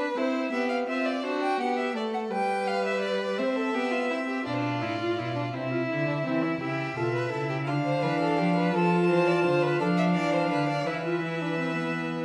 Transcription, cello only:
4.46 B2
4.82 A2
5.18 B2
5.54 C3
5.89 D3
6.25 E3
6.61 C#3
6.96 B2
7.32 C#3
7.67 D3
8.02 E3
8.38 F3
8.73 F3
9.09 E3
9.44 D3
9.79 F3
10.15 E3
10.51 D3
10.87 E3

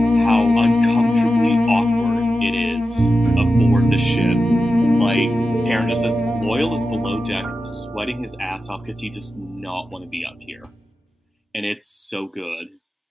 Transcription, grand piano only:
Already playing: A#1 G4 A#4 D#5 F5
2.98 A#1
3.26 F2
3.55 A#2
3.85 D3
4.17 F3
4.50 A#3
4.82 D4
5.17 F4
5.53 A4
5.89 D5
6.27 F5
6.65 A5
7.05 D6
7.44 F6

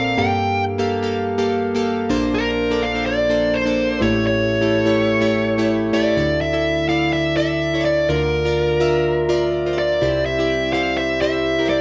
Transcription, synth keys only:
Already playing: A#1 A#2 C4 A4 A#4 C5 D5
0.17 G2 A#3 G4 A4 F5
0.78 A#3 G4 A4 F5
1.02 A#3 G4 A4 F5
1.38 A#3 G4 A4 F5
1.75 A#3 G4 A4 F5
2.09 A#1 A#2 A#3 D4 C5 A5
2.70 A#3 D4 A4 D5
2.94 A#3 D4 A4 C5
3.29 A#3 D4 A4 C5
3.65 A#3 D4 A4 D5
4.01 A1 A2 A3 E4 G4 C#5
4.61 A3 E4 G4 A4
4.85 A3 E4 G4 C#5
5.21 A3 E4 G4 C#5
5.58 A3 E4 G4 C#5
5.93 A3 E4 G4 C#5
6.16 D2 D3 E4 A4 D5
6.53 E4 A4 E5
6.88 E4 A4 D5
7.36 E4 A4 D5
7.74 E4 A4 C#5
7.81 D5
8.09 D2 D3 F4 A#4 D5
8.45 F4 A#4 D5
8.80 F4 A#4 E5
9.29 F4 A#4 D5
9.66 F4 A#4 C5
9.73 D5
10.01 C2 C3 E4 G4 C5
10.39 E4 G4 D5
10.73 E4 G4 C5
11.21 E4 G4 C5
11.59 E4 G4 A#4
11.66 C5

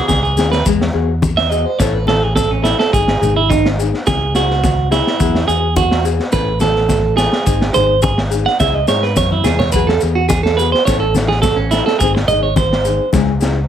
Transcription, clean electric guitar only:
0.08 G#4
0.23 G#4
0.52 B4
1.37 E5
1.50 D#5
1.66 C5
1.79 C#5
1.94 B4
2.08 A4
2.23 G#4
2.36 A4
2.51 C#4
2.64 E4
2.79 A4
2.93 G#4
3.36 E4
3.50 D#4
4.07 G#4
4.36 F#4
4.92 E4
5.48 G#4
5.77 F#4
6.33 B4
6.61 A4
7.17 G#4
7.74 C5
8.03 G#4
8.46 F#5
8.60 E5
8.74 D#5
8.88 C#5
9.03 B4
9.17 C#5
9.32 E4
9.44 G#4
9.59 C#5
9.72 B4
9.87 A4
10.15 F#4
10.29 G#4
10.43 A4
10.57 B4
10.72 C5
10.85 C#5
11.00 A4
11.28 G#4
11.42 A4
11.56 C#4
11.71 E4
11.86 A4
11.99 G#4
12.15 muted clean electric guitar stroke
12.28 D#5
12.43 C#5
12.57 C5

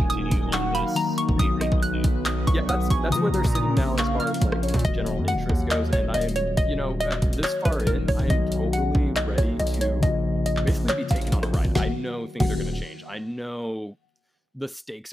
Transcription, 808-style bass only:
0.00 D#1
0.31 D#1
1.29 D#1
1.39 B1
1.72 B1
2.04 B1
2.47 B1
2.69 B1
2.90 A#1
3.12 F3
3.28 A#1
3.44 A#2
3.77 A#1
4.41 A#1
4.74 A#2
4.85 D#1
5.17 F#2
5.33 D#1
5.49 D#2
5.93 D#1
6.14 D#1
6.57 D#1
7.22 D#1
7.65 A#1
7.87 D#1
8.08 D#1
8.30 B1
8.95 B1
9.38 B1
9.60 B1
10.03 A#1
10.67 A#1
11.11 A#1
11.32 A#1
11.54 G#1
11.75 D#1
12.40 D#1

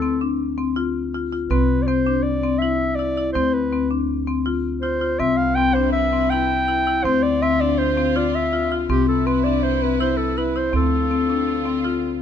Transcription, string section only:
5.20 C3 E4 B4
7.02 D3 C4 F4
8.88 C3 E4 B4
10.74 D3 C4 F4

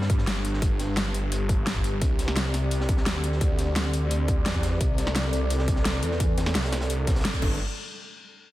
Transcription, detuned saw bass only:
Already playing: G2
0.27 G1
1.67 G1
2.02 C2
2.54 C2
3.06 D2
4.46 E2
4.81 C2
5.33 C2
5.85 C2
6.03 E2
6.55 C2
7.07 C2
7.42 G1

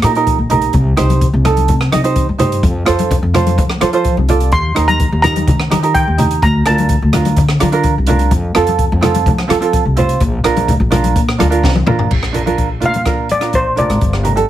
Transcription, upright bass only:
0.03 A#2
0.39 A#1
0.74 C2
0.98 C2
1.33 C2
1.69 C3
1.93 C3
2.29 G2
2.63 F2
2.88 F2
3.23 F2
3.58 F3
3.82 F3
4.17 C2
4.53 D#2
4.77 D#2
5.12 D#2
5.47 D#3
5.72 D#3
6.08 D#2
6.43 D2
6.67 D2
7.02 D2
7.37 D3
7.62 D3
7.98 C2
8.31 F2
8.56 F2
8.92 F2
9.26 F3
9.50 F3
9.85 C2
10.21 A#1
10.44 A#1
10.80 A#1
11.16 A#2
11.40 D2
11.64 C2
11.87 A#1
12.11 A#1
12.82 A#2
13.54 A#1
13.89 G#1
14.02 G1

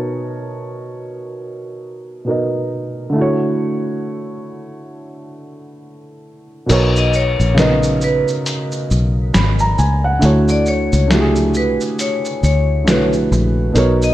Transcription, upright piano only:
Already playing: B2 B3 D#4 A#4 C#5 A5
2.24 B2 B3 D#4
2.29 A#4 D#5
3.10 D3 A3
3.15 E4 F#4
3.21 C#5
6.66 B2 B3 D#4
6.70 A#4 C#5
7.54 C#3 B3 D#4
7.59 A#4 D#5
9.34 B5
9.60 A#5
9.78 G#5
10.04 F#5
10.19 D3 A3 E4
10.24 F#4 C#5
11.08 A3 D4 E4
11.12 F#4 G4
11.20 G#4
12.84 D3 A3 E4
12.88 F#4 B4
13.72 B2 B3 D#4
13.77 A#4 C#5

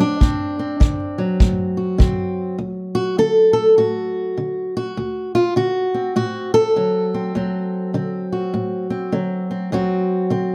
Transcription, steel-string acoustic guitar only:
Already playing: D3 C4
0.00 D4
0.21 D2 C4
0.59 C4
0.80 D3
1.18 F#3
1.40 A2
1.77 F#4
1.98 D3 C4
2.58 D2
2.95 F#4
3.18 D3 A4
3.53 A4
3.78 A2 F#4
4.38 D3
4.77 F#4
4.97 D2
5.35 F4
5.56 D3 F#4
5.94 C4
6.16 A2 F#4
6.54 A4
6.76 D3 F#3
7.14 C4
7.35 D2 F#3 C4
7.94 D3 C4
8.32 F#4
8.54 A2
8.90 C4
9.12 D3 F#3
9.51 C4
9.72 D2 F#3 C4 F#4
10.30 D3 C4

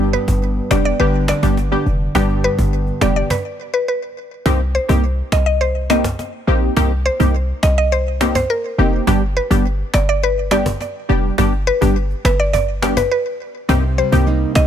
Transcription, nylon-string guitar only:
Already playing: G2 G3
0.14 B3
1.00 D3
1.29 D4
2.15 G2
2.44 B3
13.69 C3
13.98 G3
14.27 G3 A#3 D#4
14.56 D#4

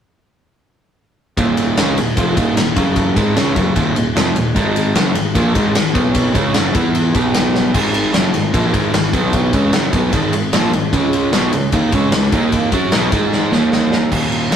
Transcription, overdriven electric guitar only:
1.38 D#2 A#2 D#3
1.78 C#3 G#3 C#4
1.98 D#2 A#2
2.17 F2 C3 F3
2.37 D#2 A#2 D#3
2.57 D#2 A#2
2.76 F#2 C#3 F#3
3.16 G#2 D#3 G#3
3.36 C#3 G#3 C#4
3.56 F#2 C#3 F#3
3.75 D#2 A#2 D#3
3.95 D#2 A#2
4.16 F2 C3 F3
4.35 D#2 A#2
4.55 G#2 D#3 G#3
4.95 F#2 C#3 F#3
5.15 G#2 D#3
5.35 A#2 F3 A#3
5.54 G#2 D#3 G#3
5.74 G#2 D#3
5.94 B2 F#3 B3
6.34 C#3 G#3 C#4
6.54 F#2 C#3 F#3
6.74 E3 B3 E4
7.15 B2 F#3 B3
7.74 G#2 D#3 G#3
8.13 F#2 C#3 F#3
8.34 G#2 D#3
8.53 A#2 F3 A#3
8.73 G#2 D#3 G#3
8.94 G#2 D#3
9.13 B2 F#3 B3
9.53 C#3 G#3 C#4
9.73 F#2 C#3 F#3
9.92 B2 F#3 B3
10.12 G#2 D#3 G#3
10.33 G#2 D#3
10.53 A#2 F3 A#3
10.73 G#2 D#3
10.93 C#3 G#3 C#4
11.32 B2 F#3 B3
11.53 C#3 G#3
11.73 D#3 A#3 D#4
11.93 C#3 G#3 C#4
12.13 C#3 G#3
12.33 D#3 A#3 D#4
12.72 F#3 C#4 F#4
12.93 B2 F#3 B3
13.12 G#3 D#4 G#4
13.52 D#3 A#3 D#4
14.12 D#2 A#2 D#3
14.51 F#2 C#3 F#3

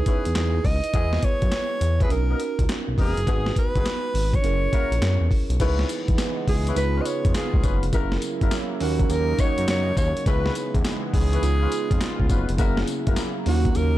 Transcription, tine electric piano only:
Already playing: D#4 E4 G#4 B4
0.93 B3 E4 G#4 B4
2.09 C#4 D4 F#4 A#4
2.17 D#4
3.26 B3 D#4 F#4 B4
4.42 C#4 E4 G#4 A#4
5.59 D#4 E4 G#4 A#4
5.68 B4
6.75 D#4 F4 G#4 B4
7.93 C#4 E4 G#4 A4
8.01 A#4
8.80 C#4 D#4 F#4 A#4
10.24 B3 D#4 E4 G#4
11.41 B3 D#4 F4 G#4
12.58 A#3 C#4 E4 G#4
13.46 A#3 C#4 D#4 E4
13.55 F#4

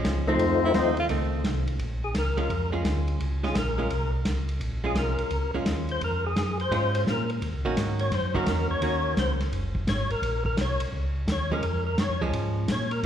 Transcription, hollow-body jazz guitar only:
Already playing: F3 G#3 C#4
0.27 D#3 A3 C4
1.10 D#3 A3 C4
2.37 G#3 C#4 F4
2.72 G#3 C#4 F4
3.43 G#3 C#4 F4
3.78 G#3 C#4 F4
4.84 G#3 C#4 F4
5.54 G#3 C#4 F4
6.72 G#3 C#4 F4
7.65 D#3 A#3 C#4 F#4
8.34 D#3 A#3 C#4 F#4
8.82 D#3 A#3 C#4 F#4
11.52 F3 G#3 C#4
12.22 F3 G#3 C#4

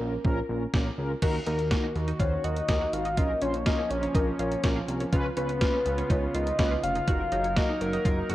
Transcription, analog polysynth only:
0.00 C#4 F4 A#4
0.25 C#4 F4 A#4
0.49 C#4 F4 A#4
0.74 C#4 F4 A#4
0.98 C#4 F4 A#4
1.22 D#4 F#4 A#4
1.47 D#4 F#4 A#4
1.71 D#4 F#4 A#4
1.96 D#4 F#4 A#4
2.20 D#4 F#4 C5
2.44 D#4 F#4 A#4
2.69 D#4 F#4 A#4
2.93 D#4 F#4 A#4
3.18 C#4 F4 A#4
3.42 C#4 F4 C5
3.66 C#4 F4 A#4
3.91 C#4 F4 A#4
4.15 C#4 F4 A#4
4.39 C#4 F4 A#4
4.64 C#4 F4 A#4
4.88 C#4 F4 A#4
5.13 C#4 F4 B4
5.37 C#4 F4 B4
5.61 C#4 F4 B4
5.86 C#4 F4 B4
6.10 C#4 F4 B4
6.35 C#4 F4 A#4
6.59 C#4 F4 B4
6.83 C#4 F4 C#5
7.08 D#4 F#4 A#4
7.32 D#4 F#4 C#5
7.56 D#4 F#4 A#4
7.81 D#4 F#4 A#4
8.05 D#4 F#4 A#4
8.30 D#4 F#4 G#4

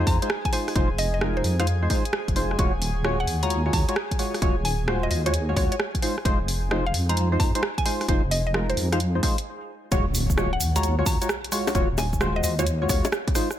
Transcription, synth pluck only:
0.07 A#5
0.45 G#5
0.53 G#5
0.99 D#5
1.14 D#5
1.37 C5
1.60 F5
3.20 F#5
3.43 A#5
3.73 A#5
4.65 G#5
5.03 D#5
5.11 D#5
5.26 C#5
5.57 C#5
5.72 C#5
6.86 F5
7.09 A#5
7.40 A#5
7.78 G#5
7.86 G#5
8.31 D#5
8.47 D#5
8.70 C5
8.92 F5
10.53 F#5
10.76 A#5
11.06 A#5
11.98 G#5
12.36 D#5
12.44 D#5
12.59 C#5
12.90 C#5
13.05 C#5

